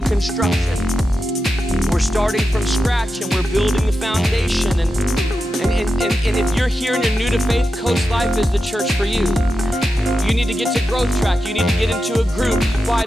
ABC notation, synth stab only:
X:1
M:4/4
L:1/16
Q:"Swing 16ths" 1/4=129
K:Cphr
V:1 name="Synth stab"
z16 | z16 | z16 | [CFf] z2 [CFf] z2 [CFf] z4 [CFf] z4 |
[CFf] z2 [CFf] z2 [CFf] z4 [CFf] z4 | [CFf] z2 [CFf] z2 [CFf] z4 [CFf] z4 | [CFf] z2 [CFf] z2 [CFf] z4 [CFf] z4 |]